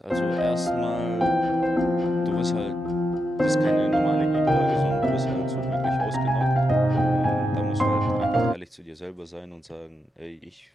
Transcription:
0.10 F3 C4 C5
0.38 F3 D#5
0.66 F3 F5
0.95 F3
1.21 E3 C4 C5 G5
1.49 E3
1.63 C5
1.76 F3 C4 C5
2.04 F3
2.31 F3
2.58 F3
2.85 F3
3.13 F3
3.39 D#3 C4 C5
3.67 D#3 D#5
3.93 D#3 F5
4.20 D#3
4.35 D#5
4.47 C#3 F4 A#4 G5
4.76 C#3
4.91 F5
5.02 C3 C4 C5 E5
5.30 C3
5.58 C3
5.72 F5
5.84 C3 G5
6.00 G#5
6.14 C3 A#5
6.27 G#5
6.41 C3 G5
6.56 F5
6.69 G#2 C4 C5 D#5
6.97 G#2 G5
7.24 G#2 G#5
7.52 G#2
7.80 G#2 C4 C5 C6
8.07 G#2
8.22 F5
8.34 A#2 C#4 A#4 F5

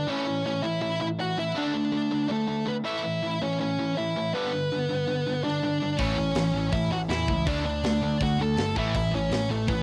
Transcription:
0.07 A2 E3 A3 C#4 C#5
0.26 A2 E3
0.46 A2 E3 C#4 C#5
0.62 A2 E3 E4 E5
0.82 A2 E3 E4 E5
1.01 A2 E3 E4 E5
1.19 A2 E3 F#4 F#5
1.38 A2 E3 E4 E5
1.55 D3 A3 D4 D5
1.74 D3 A3
1.92 D3 A3
2.11 D3 A3
2.28 D3 A3 A4
2.47 D3 A3
2.65 D3 A3 B3 B4
2.84 A2 E3 A3 E4 E5
3.03 A2 E3
3.22 A2 E3
3.41 A2 E3 C#4 C#5
3.60 A2 E3 C#4 C#5
3.79 A2 E3
3.97 A2 E3 E4 E5
4.16 A2 E3
4.34 G2 D3 G3 B3 B4
4.53 G2 D3
4.72 G2 D3
4.89 G2 D3
5.07 G2 D3
5.26 G2 D3
5.44 G2 D3 D4 D5
5.62 G2 D3
5.82 G2 D3
5.98 A1 A2 E3 A3 C#4 C#5, kick, open hi-hat
6.17 A1 A2 E3
6.35 A1 A2 E3, snare, open hi-hat
6.54 A1 A2 E3
6.72 A1 A2 E3 E4 E5, kick, open hi-hat
6.91 A1 A2 E3 F#4 F#5
7.09 E2 A2 E3 E4 E5, snare, open hi-hat
7.28 C#2 A2 E3, kick
7.46 D2 D3 A3 D4 D5, kick, open hi-hat
7.65 D2 D3 A3 D4 D5
7.84 D2 D3 A3, snare, open hi-hat
8.03 D2 D3 A3
8.21 D2 D3 A3 F#4 F#5, kick, open hi-hat
8.40 D2 D3 A3 A4 A5
8.57 G1 D3 A3, snare, open hi-hat
8.76 A1 A2 E3 A3 E4 E5, kick
8.95 A1 A2 E3 E4 E5, kick, open hi-hat
9.13 A1 A2 E3 C#4 C#5
9.32 A1 A2 E3, snare, open hi-hat
9.50 A1 A2 E3 A3 A4
9.68 A1 A2 E3 B3 B4, kick, open hi-hat

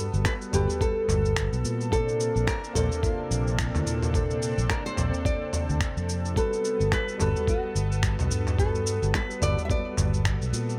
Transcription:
Already playing: G3 B3 F#4 A4 B4
0.13 G1, shaker
0.25 B4, finger snap, kick, shaker
0.42 shaker
0.51 G1 G3 F#4 G4 A4, mid tom, shaker
0.56 B4
0.70 shaker
0.81 A4, kick, shaker
1.08 G1, mid tom, shaker
1.25 shaker
1.36 finger snap, kick, shaker
1.52 B1, shaker
1.64 A#2, shaker
1.81 shaker
1.90 C3 A#3 D4 A4 C5, kick, shaker
1.95 D5
2.09 shaker
2.20 shaker
2.36 A#1, shaker
2.47 A#4, finger snap, kick, shaker
2.64 shaker
2.73 A#1 A#3 A4 C5, mid tom, shaker
2.78 D5
2.92 shaker
3.03 F4, kick, shaker
3.31 A#1, shaker
3.47 shaker
3.57 E4, finger snap, kick, shaker
3.74 D2, mid tom, shaker
3.86 A#2, shaker
4.03 mid tom, shaker
4.13 A#3 C4 A4 C5, kick, shaker
4.17 D5
4.31 shaker
4.42 shaker
4.58 A#1, shaker
4.70 A#4, finger snap, kick, shaker
4.86 C5, shaker
4.96 A#1 A#3 A4 C5, mid tom, shaker
5.00 D5
5.14 shaker
5.25 D5, kick, shaker
5.53 mid tom, shaker
5.69 D2, shaker
5.81 finger snap, kick, shaker
5.97 F2, shaker
6.09 shaker
6.25 shaker
6.34 G3 B3 F#4 A4, kick, shaker
6.39 B4
6.53 shaker
6.65 shaker
6.80 G1, shaker
6.92 B4, finger snap, kick, shaker
7.08 shaker
7.17 G1 G3 F#4 A4, mid tom, shaker
7.22 B4
7.36 shaker
7.47 F#4, kick, shaker
7.75 G1, shaker
7.92 shaker
8.03 finger snap, kick, shaker
8.19 B1, mid tom, shaker
8.31 G2, shaker
8.47 mid tom, shaker
8.57 G3 F#4 A4, kick, shaker
8.61 B4
8.75 shaker
8.87 shaker
9.02 G1, shaker
9.14 B4, finger snap, kick, shaker
9.31 shaker
9.40 G1 G3 F#4 A4 D5, mid tom, shaker
9.44 B4
9.58 shaker
9.65 E5
9.70 D5, kick, shaker
9.97 G1, mid tom, shaker
10.14 shaker
10.25 finger snap, kick, shaker
10.41 B1, shaker
10.53 A#2, shaker
10.69 shaker

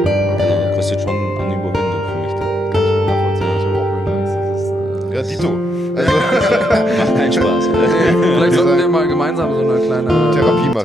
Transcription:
0.04 G2 D5
0.40 D5
1.08 C5
1.40 G3
1.75 A#4
2.08 G4
2.41 A#4
2.74 G2 A4
3.08 G4
3.41 A#4
3.75 G4
4.07 G3
5.39 F3
6.08 C5
6.41 D5
6.72 A3
7.07 C4 F4
7.41 C5
7.74 A4
8.07 F3 F4
9.09 C4
9.42 A3
10.09 D#3 F4
10.42 F3 A4

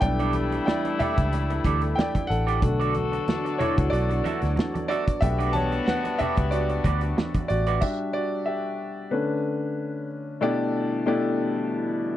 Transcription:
Already playing: D4 E4
0.01 B1 E3 G3 A3 B3 D4 E4 D5 G5, muted clean electric guitar stroke, kick, closed hi-hat, muted conga, low conga
0.19 D4 G4 A4 D5, closed hi-hat, muted conga
0.33 muted clean electric guitar stroke, closed hi-hat, high conga
0.52 muted clean electric guitar stroke, closed hi-hat
0.66 D5 G5, snare, high conga
0.85 muted clean electric guitar stroke, closed hi-hat, muted conga
0.99 D4 G4 A4 D5 E5, muted fingered electric bass stroke, closed hi-hat, low conga
1.18 C#2, muted clean electric guitar stroke, kick, closed hi-hat
1.33 muted clean electric guitar stroke, closed hi-hat, muted conga
1.50 muted clean electric guitar stroke, closed hi-hat, muted conga
1.64 D2 D4 G4 A4 D5, kick, closed hi-hat, high conga
1.82 muted clean electric guitar stroke, closed hi-hat
1.95 D5 G5, muted clean electric guitar stroke, snare, muted conga, high conga
2.15 muted clean electric guitar stroke, kick, closed hi-hat, muted conga, high conga
2.27 A1 A4 F#5
2.31 closed hi-hat
2.47 D4 G4 A4 D5, closed hi-hat
2.61 B1 D3 F#3 A3 B3 D4 F#4 A4, muted clean electric guitar stroke, kick, closed hi-hat, low conga
2.80 D4 F#4 A4 D5, closed hi-hat
2.95 muted clean electric guitar stroke, closed hi-hat, high conga
3.12 muted clean electric guitar stroke, closed hi-hat
3.28 snare, muted conga, high conga
3.45 muted clean electric guitar stroke, closed hi-hat
3.58 D4 E4 F#4 A4 C#5 D5, muted fingered electric bass stroke, closed hi-hat, low conga
3.77 C#2, muted clean electric guitar stroke, kick, closed hi-hat
3.90 B1 F#4 D5, muted clean electric guitar stroke, closed hi-hat
4.09 muted clean electric guitar stroke, closed hi-hat, muted conga
4.24 D4 F#4 A4 E5, closed hi-hat, high conga
4.42 D2, muted clean electric guitar stroke, snare, closed hi-hat
4.56 muted clean electric guitar stroke, snare, high conga
4.74 muted clean electric guitar stroke, closed hi-hat, high conga
4.88 D4 F#4 A4 D5 E5, closed hi-hat
5.06 muted clean electric guitar stroke, kick, closed hi-hat
5.21 B1 G3 A3 B3 D4 F#4 G4 E5, muted clean electric guitar stroke, kick, closed hi-hat, muted conga, low conga
5.39 D4 F#4 B4 D5, closed hi-hat, muted conga
5.53 C#5 A5, muted clean electric guitar stroke, closed hi-hat, high conga
5.72 muted clean electric guitar stroke, closed hi-hat
5.86 B4 F#5, snare, muted conga, high conga
6.05 muted clean electric guitar stroke, closed hi-hat, muted conga
6.19 D4 F#4 G4 B4 D5 E5, muted fingered electric bass stroke, closed hi-hat, low conga
6.37 C#2, muted clean electric guitar stroke, kick, closed hi-hat
6.51 F#4 D5, muted clean electric guitar stroke, closed hi-hat
6.70 muted clean electric guitar stroke, closed hi-hat
6.84 D2 D4 F#4 B4 D5, kick, closed hi-hat, high conga
7.01 muted clean electric guitar stroke, closed hi-hat
7.17 muted clean electric guitar stroke, snare, high conga
7.34 muted clean electric guitar stroke, kick, closed hi-hat, muted conga, high conga
7.48 A1 F#4 D5, closed hi-hat
7.67 D4 F#4 B4 D5, closed hi-hat
7.81 G3 D4 F#4 G4 E5, kick, crash
8.13 F#4 D5
8.46 G4 E5
9.11 D3 A3 C#4 D4 B4
10.41 B2 D3 E3 G3 A3 D4 E4 G4 D5
11.06 B2 A3 D4 E4 G4 D5

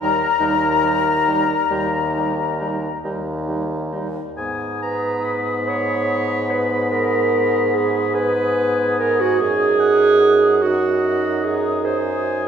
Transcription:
Already playing: D#2 G3 D#4 A#4 A#5
0.39 D#2 G3 D#4
0.83 G3 D#4
1.27 G3 D#4
1.71 D#2 G3 D#4
2.15 G3 D#4
2.60 G3 D#4
3.04 D#2 G3 D#4
3.48 G3 D#4
3.92 G3 D#4
4.37 G#2 B3 G#5 D#6
4.82 B4 A#5
5.25 B5
5.68 C#5
6.51 B4
6.91 A#4 D#6
7.74 G#4
8.14 B4 G#5
8.99 A#4
9.20 F#4
9.40 F#2 D#4 G#4 G#5
9.80 F#5
10.21 F#5
10.62 D#4 F#4 D#6
11.45 G#4
11.85 C5 G#5

